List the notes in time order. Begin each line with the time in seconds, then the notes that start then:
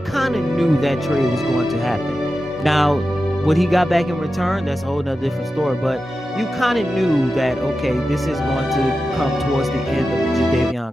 0.06 G1 F#3 B3 D4 F#4 G4 B4 D5
0.52 B4
0.97 E4 A4 E5
1.40 G4
1.78 F#3 D4 F#4 A4 D5
2.20 B4
2.59 F#1 G3 B3 D4 G4 B4 D5
3.41 F#3 B3 D4 F#4 B4 D5
4.26 F#1 A#3 C#4 A#4 C#5
5.12 B1 B2 F#3 B3 D4 B4 D5
5.55 B4 D5
5.93 B1 F#3 B3 D4 F#4 B4 D5 F#5
6.32 A3 B4 D5
6.69 B1 G3 E4 B4 C#5 D5 E5
7.09 B4 D5
7.48 D2 F#3 B3 D4 B4 D5
7.89 A4 B4 D5
8.32 D2 E3 G4 B4 D5 G5
8.71 B4 C#5 D5
9.09 D2 F#3 B3 D4 F#4 B4 C#5 D5 F#5
9.48 B4 D5
9.85 E2 G3 C#4 E4 G4 C#5 E5
10.24 A3 G4 A4 C#5
10.62 F#2 B3 D4 B4 D5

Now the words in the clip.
kind of knew that trade was going to happen. Now, what he got back in return, that's a whole nother different story. But you kind of knew that okay, this is going to come towards the end of Jadeveon